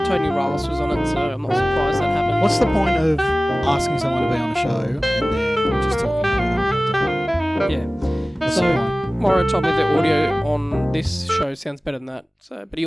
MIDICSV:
0, 0, Header, 1, 4, 480
1, 0, Start_track
1, 0, Tempo, 337838
1, 821, Time_signature, 3, 2, 24, 8
1, 16241, End_track
2, 0, Start_track
2, 0, Title_t, "Tenor saxophone"
2, 0, Program_c, 0, 66
2, 0, Note_on_c, 0, 67, 96
2, 427, Note_on_c, 0, 65, 72
2, 448, Note_off_c, 0, 67, 0
2, 865, Note_off_c, 0, 65, 0
2, 897, Note_on_c, 0, 65, 74
2, 1354, Note_on_c, 0, 63, 84
2, 1375, Note_off_c, 0, 65, 0
2, 1640, Note_off_c, 0, 63, 0
2, 1651, Note_on_c, 0, 65, 85
2, 1791, Note_off_c, 0, 65, 0
2, 2138, Note_on_c, 0, 67, 109
2, 2841, Note_on_c, 0, 65, 92
2, 2862, Note_off_c, 0, 67, 0
2, 3275, Note_off_c, 0, 65, 0
2, 3287, Note_on_c, 0, 65, 78
2, 3785, Note_on_c, 0, 63, 74
2, 3806, Note_off_c, 0, 65, 0
2, 4049, Note_off_c, 0, 63, 0
2, 4058, Note_on_c, 0, 65, 90
2, 4198, Note_off_c, 0, 65, 0
2, 4526, Note_on_c, 0, 67, 108
2, 5208, Note_on_c, 0, 65, 86
2, 5229, Note_off_c, 0, 67, 0
2, 5660, Note_off_c, 0, 65, 0
2, 5695, Note_on_c, 0, 65, 87
2, 6176, Note_on_c, 0, 63, 82
2, 6198, Note_off_c, 0, 65, 0
2, 6456, Note_off_c, 0, 63, 0
2, 6464, Note_on_c, 0, 65, 93
2, 6553, Note_off_c, 0, 65, 0
2, 7137, Note_on_c, 0, 72, 108
2, 7397, Note_off_c, 0, 72, 0
2, 7407, Note_on_c, 0, 69, 86
2, 7619, Note_on_c, 0, 70, 92
2, 7640, Note_off_c, 0, 69, 0
2, 7898, Note_off_c, 0, 70, 0
2, 7905, Note_on_c, 0, 69, 107
2, 8124, Note_on_c, 0, 67, 93
2, 8146, Note_off_c, 0, 69, 0
2, 8413, Note_on_c, 0, 58, 81
2, 8434, Note_off_c, 0, 67, 0
2, 8592, Note_on_c, 0, 62, 93
2, 8613, Note_off_c, 0, 58, 0
2, 8850, Note_off_c, 0, 62, 0
2, 8858, Note_on_c, 0, 67, 115
2, 9065, Note_on_c, 0, 65, 91
2, 9087, Note_off_c, 0, 67, 0
2, 9330, Note_on_c, 0, 67, 102
2, 9351, Note_off_c, 0, 65, 0
2, 9544, Note_on_c, 0, 69, 105
2, 9565, Note_off_c, 0, 67, 0
2, 9820, Note_off_c, 0, 69, 0
2, 9852, Note_on_c, 0, 67, 103
2, 10041, Note_on_c, 0, 65, 93
2, 10063, Note_off_c, 0, 67, 0
2, 10308, Note_off_c, 0, 65, 0
2, 10336, Note_on_c, 0, 64, 87
2, 10511, Note_on_c, 0, 63, 78
2, 10533, Note_off_c, 0, 64, 0
2, 10783, Note_off_c, 0, 63, 0
2, 10794, Note_on_c, 0, 55, 99
2, 10880, Note_off_c, 0, 55, 0
2, 11947, Note_on_c, 0, 63, 84
2, 12200, Note_off_c, 0, 63, 0
2, 12241, Note_on_c, 0, 65, 95
2, 12445, Note_on_c, 0, 67, 81
2, 12466, Note_off_c, 0, 65, 0
2, 12876, Note_off_c, 0, 67, 0
2, 13202, Note_on_c, 0, 69, 92
2, 13618, Note_off_c, 0, 69, 0
2, 13691, Note_on_c, 0, 67, 101
2, 14165, Note_on_c, 0, 65, 97
2, 14186, Note_off_c, 0, 67, 0
2, 14636, Note_on_c, 0, 67, 84
2, 14657, Note_off_c, 0, 65, 0
2, 14774, Note_off_c, 0, 67, 0
2, 16044, Note_on_c, 0, 69, 102
2, 16241, Note_off_c, 0, 69, 0
2, 16241, End_track
3, 0, Start_track
3, 0, Title_t, "Grand piano"
3, 0, Program_c, 1, 0
3, 654, Note_on_c, 1, 50, 69
3, 657, Note_on_c, 1, 55, 57
3, 659, Note_on_c, 1, 60, 64
3, 672, Note_on_c, 1, 69, 74
3, 675, Note_on_c, 1, 65, 58
3, 805, Note_off_c, 1, 50, 0
3, 807, Note_off_c, 1, 55, 0
3, 808, Note_off_c, 1, 60, 0
3, 814, Note_off_c, 1, 69, 0
3, 815, Note_off_c, 1, 65, 0
3, 1302, Note_on_c, 1, 50, 56
3, 1314, Note_on_c, 1, 55, 51
3, 1319, Note_on_c, 1, 60, 56
3, 1323, Note_on_c, 1, 65, 52
3, 1332, Note_on_c, 1, 69, 59
3, 1583, Note_off_c, 1, 50, 0
3, 1589, Note_off_c, 1, 55, 0
3, 1591, Note_off_c, 1, 60, 0
3, 1594, Note_off_c, 1, 65, 0
3, 1598, Note_off_c, 1, 69, 0
3, 2083, Note_on_c, 1, 48, 64
3, 2100, Note_on_c, 1, 53, 60
3, 2101, Note_on_c, 1, 58, 61
3, 2104, Note_on_c, 1, 63, 54
3, 2112, Note_on_c, 1, 67, 77
3, 2706, Note_off_c, 1, 48, 0
3, 2715, Note_off_c, 1, 53, 0
3, 2715, Note_off_c, 1, 58, 0
3, 2716, Note_off_c, 1, 63, 0
3, 2721, Note_off_c, 1, 67, 0
3, 2735, Note_on_c, 1, 50, 64
3, 2739, Note_on_c, 1, 55, 59
3, 2743, Note_on_c, 1, 60, 56
3, 2746, Note_on_c, 1, 65, 60
3, 2751, Note_on_c, 1, 69, 67
3, 3021, Note_off_c, 1, 50, 0
3, 3023, Note_off_c, 1, 55, 0
3, 3025, Note_off_c, 1, 60, 0
3, 3027, Note_off_c, 1, 65, 0
3, 3029, Note_off_c, 1, 69, 0
3, 3525, Note_on_c, 1, 53, 76
3, 3528, Note_on_c, 1, 51, 78
3, 3532, Note_on_c, 1, 62, 70
3, 3540, Note_on_c, 1, 67, 75
3, 3541, Note_on_c, 1, 70, 77
3, 3667, Note_on_c, 1, 50, 68
3, 3676, Note_on_c, 1, 55, 59
3, 3682, Note_on_c, 1, 60, 61
3, 3689, Note_on_c, 1, 65, 55
3, 3696, Note_on_c, 1, 69, 69
3, 4149, Note_off_c, 1, 53, 0
3, 4150, Note_off_c, 1, 51, 0
3, 4152, Note_off_c, 1, 62, 0
3, 4156, Note_off_c, 1, 67, 0
3, 4157, Note_off_c, 1, 70, 0
3, 4418, Note_off_c, 1, 50, 0
3, 4423, Note_off_c, 1, 55, 0
3, 4426, Note_off_c, 1, 60, 0
3, 4429, Note_off_c, 1, 65, 0
3, 4433, Note_off_c, 1, 69, 0
3, 4951, Note_on_c, 1, 48, 69
3, 4963, Note_on_c, 1, 53, 58
3, 4967, Note_on_c, 1, 58, 55
3, 4972, Note_on_c, 1, 63, 61
3, 4976, Note_on_c, 1, 67, 74
3, 5583, Note_off_c, 1, 48, 0
3, 5589, Note_off_c, 1, 53, 0
3, 5591, Note_off_c, 1, 58, 0
3, 5593, Note_off_c, 1, 63, 0
3, 5596, Note_off_c, 1, 67, 0
3, 5939, Note_on_c, 1, 57, 54
3, 5944, Note_on_c, 1, 51, 61
3, 5953, Note_on_c, 1, 62, 55
3, 5962, Note_on_c, 1, 67, 55
3, 5964, Note_on_c, 1, 70, 65
3, 6094, Note_off_c, 1, 57, 0
3, 6096, Note_off_c, 1, 51, 0
3, 6101, Note_off_c, 1, 62, 0
3, 6105, Note_off_c, 1, 67, 0
3, 6106, Note_off_c, 1, 70, 0
3, 6600, Note_on_c, 1, 55, 59
3, 6604, Note_on_c, 1, 50, 61
3, 6607, Note_on_c, 1, 60, 60
3, 6617, Note_on_c, 1, 65, 54
3, 6624, Note_on_c, 1, 70, 69
3, 6877, Note_off_c, 1, 55, 0
3, 6879, Note_off_c, 1, 50, 0
3, 6881, Note_off_c, 1, 60, 0
3, 6886, Note_off_c, 1, 65, 0
3, 6889, Note_off_c, 1, 70, 0
3, 7381, Note_on_c, 1, 51, 57
3, 7388, Note_on_c, 1, 57, 55
3, 7391, Note_on_c, 1, 62, 54
3, 7396, Note_on_c, 1, 67, 56
3, 7407, Note_on_c, 1, 72, 65
3, 7535, Note_off_c, 1, 51, 0
3, 7538, Note_off_c, 1, 57, 0
3, 7540, Note_off_c, 1, 62, 0
3, 7543, Note_off_c, 1, 67, 0
3, 7548, Note_off_c, 1, 72, 0
3, 8020, Note_on_c, 1, 50, 60
3, 8027, Note_on_c, 1, 55, 64
3, 8027, Note_on_c, 1, 60, 61
3, 8044, Note_on_c, 1, 65, 57
3, 8053, Note_on_c, 1, 70, 75
3, 8307, Note_off_c, 1, 50, 0
3, 8311, Note_off_c, 1, 55, 0
3, 8311, Note_off_c, 1, 60, 0
3, 8319, Note_off_c, 1, 65, 0
3, 8324, Note_off_c, 1, 70, 0
3, 9957, Note_on_c, 1, 50, 59
3, 9961, Note_on_c, 1, 55, 60
3, 9969, Note_on_c, 1, 60, 55
3, 9971, Note_on_c, 1, 65, 58
3, 9978, Note_on_c, 1, 70, 72
3, 10235, Note_off_c, 1, 50, 0
3, 10237, Note_off_c, 1, 55, 0
3, 10241, Note_off_c, 1, 60, 0
3, 10242, Note_off_c, 1, 65, 0
3, 10246, Note_off_c, 1, 70, 0
3, 10730, Note_on_c, 1, 50, 68
3, 10739, Note_on_c, 1, 55, 66
3, 10750, Note_on_c, 1, 60, 63
3, 10756, Note_on_c, 1, 70, 75
3, 10760, Note_on_c, 1, 65, 65
3, 11351, Note_off_c, 1, 50, 0
3, 11356, Note_off_c, 1, 55, 0
3, 11361, Note_off_c, 1, 60, 0
3, 11364, Note_off_c, 1, 70, 0
3, 11366, Note_off_c, 1, 65, 0
3, 11391, Note_on_c, 1, 50, 64
3, 11396, Note_on_c, 1, 55, 53
3, 11414, Note_on_c, 1, 60, 56
3, 11417, Note_on_c, 1, 65, 56
3, 11419, Note_on_c, 1, 70, 62
3, 11671, Note_off_c, 1, 50, 0
3, 11673, Note_off_c, 1, 55, 0
3, 11682, Note_off_c, 1, 60, 0
3, 11684, Note_off_c, 1, 65, 0
3, 11685, Note_off_c, 1, 70, 0
3, 12185, Note_on_c, 1, 53, 72
3, 12186, Note_on_c, 1, 58, 70
3, 12197, Note_on_c, 1, 63, 74
3, 12200, Note_on_c, 1, 69, 69
3, 12208, Note_on_c, 1, 72, 79
3, 12335, Note_off_c, 1, 53, 0
3, 12336, Note_off_c, 1, 58, 0
3, 12341, Note_off_c, 1, 63, 0
3, 12342, Note_off_c, 1, 69, 0
3, 12346, Note_off_c, 1, 72, 0
3, 13153, Note_on_c, 1, 50, 56
3, 13155, Note_on_c, 1, 55, 58
3, 13168, Note_on_c, 1, 60, 58
3, 13171, Note_on_c, 1, 65, 55
3, 13173, Note_on_c, 1, 69, 68
3, 13298, Note_off_c, 1, 50, 0
3, 13299, Note_off_c, 1, 55, 0
3, 13305, Note_off_c, 1, 60, 0
3, 13307, Note_off_c, 1, 65, 0
3, 13308, Note_off_c, 1, 69, 0
3, 14113, Note_on_c, 1, 55, 56
3, 14117, Note_on_c, 1, 50, 73
3, 14119, Note_on_c, 1, 60, 65
3, 14127, Note_on_c, 1, 65, 61
3, 14141, Note_on_c, 1, 69, 64
3, 14256, Note_off_c, 1, 55, 0
3, 14258, Note_off_c, 1, 50, 0
3, 14259, Note_off_c, 1, 60, 0
3, 14263, Note_off_c, 1, 65, 0
3, 14271, Note_off_c, 1, 69, 0
3, 15223, Note_on_c, 1, 48, 76
3, 15225, Note_on_c, 1, 53, 67
3, 15232, Note_on_c, 1, 63, 71
3, 15238, Note_on_c, 1, 58, 68
3, 15247, Note_on_c, 1, 67, 77
3, 15501, Note_off_c, 1, 48, 0
3, 15503, Note_off_c, 1, 53, 0
3, 15506, Note_off_c, 1, 63, 0
3, 15509, Note_off_c, 1, 58, 0
3, 15514, Note_off_c, 1, 67, 0
3, 16241, End_track
4, 0, Start_track
4, 0, Title_t, "Upright bass"
4, 0, Program_c, 2, 32
4, 34, Note_on_c, 2, 39, 53
4, 173, Note_off_c, 2, 39, 0
4, 181, Note_on_c, 2, 36, 58
4, 329, Note_off_c, 2, 36, 0
4, 350, Note_on_c, 2, 43, 79
4, 801, Note_off_c, 2, 43, 0
4, 810, Note_on_c, 2, 36, 73
4, 1282, Note_off_c, 2, 36, 0
4, 1300, Note_on_c, 2, 34, 83
4, 1768, Note_off_c, 2, 34, 0
4, 1781, Note_on_c, 2, 33, 79
4, 2249, Note_off_c, 2, 33, 0
4, 2256, Note_on_c, 2, 29, 82
4, 2723, Note_off_c, 2, 29, 0
4, 2731, Note_on_c, 2, 31, 82
4, 3200, Note_off_c, 2, 31, 0
4, 3209, Note_on_c, 2, 33, 93
4, 3685, Note_off_c, 2, 33, 0
4, 3698, Note_on_c, 2, 36, 75
4, 4170, Note_off_c, 2, 36, 0
4, 4183, Note_on_c, 2, 38, 84
4, 4648, Note_off_c, 2, 38, 0
4, 4657, Note_on_c, 2, 39, 78
4, 5130, Note_off_c, 2, 39, 0
4, 5138, Note_on_c, 2, 41, 70
4, 5605, Note_off_c, 2, 41, 0
4, 5614, Note_on_c, 2, 39, 91
4, 6089, Note_off_c, 2, 39, 0
4, 6102, Note_on_c, 2, 38, 77
4, 6573, Note_off_c, 2, 38, 0
4, 6584, Note_on_c, 2, 36, 78
4, 7055, Note_off_c, 2, 36, 0
4, 7063, Note_on_c, 2, 34, 84
4, 7521, Note_off_c, 2, 34, 0
4, 7530, Note_on_c, 2, 38, 87
4, 8007, Note_off_c, 2, 38, 0
4, 8026, Note_on_c, 2, 36, 87
4, 8496, Note_off_c, 2, 36, 0
4, 8512, Note_on_c, 2, 33, 95
4, 8971, Note_off_c, 2, 33, 0
4, 8980, Note_on_c, 2, 34, 95
4, 9452, Note_off_c, 2, 34, 0
4, 9470, Note_on_c, 2, 36, 73
4, 9937, Note_off_c, 2, 36, 0
4, 9949, Note_on_c, 2, 38, 90
4, 10409, Note_off_c, 2, 38, 0
4, 10417, Note_on_c, 2, 41, 88
4, 10890, Note_off_c, 2, 41, 0
4, 10906, Note_on_c, 2, 39, 86
4, 11374, Note_off_c, 2, 39, 0
4, 11389, Note_on_c, 2, 38, 96
4, 11855, Note_off_c, 2, 38, 0
4, 11872, Note_on_c, 2, 39, 89
4, 12331, Note_off_c, 2, 39, 0
4, 12340, Note_on_c, 2, 36, 80
4, 12809, Note_off_c, 2, 36, 0
4, 12836, Note_on_c, 2, 34, 99
4, 13297, Note_off_c, 2, 34, 0
4, 13304, Note_on_c, 2, 36, 89
4, 13770, Note_off_c, 2, 36, 0
4, 13781, Note_on_c, 2, 33, 90
4, 14241, Note_off_c, 2, 33, 0
4, 14249, Note_on_c, 2, 31, 89
4, 14721, Note_off_c, 2, 31, 0
4, 14740, Note_on_c, 2, 33, 85
4, 15206, Note_off_c, 2, 33, 0
4, 15217, Note_on_c, 2, 36, 84
4, 15683, Note_off_c, 2, 36, 0
4, 15696, Note_on_c, 2, 41, 100
4, 16162, Note_off_c, 2, 41, 0
4, 16175, Note_on_c, 2, 45, 86
4, 16241, Note_off_c, 2, 45, 0
4, 16241, End_track
0, 0, End_of_file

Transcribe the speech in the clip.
Tony Riles was on it, so I'm not surprised that happened. What's the point of asking someone to be on a show and then just talking over them the whole time? Yeah. What's So- the point? Morrow told me the audio on this show sounds better than that, so, but he